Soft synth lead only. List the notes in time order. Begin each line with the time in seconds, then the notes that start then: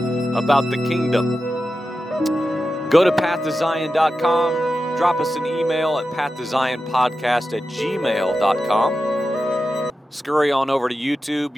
1.41 B4
2.11 D#5
2.18 C#5
3.02 D#5
4.19 B4
7.76 B4
8.55 C#5
9.34 D#5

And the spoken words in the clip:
about the kingdom. Go to pathtozion.com, drop us an email at pathtoZionPodcast at gmail.com. Scurry on over to YouTube.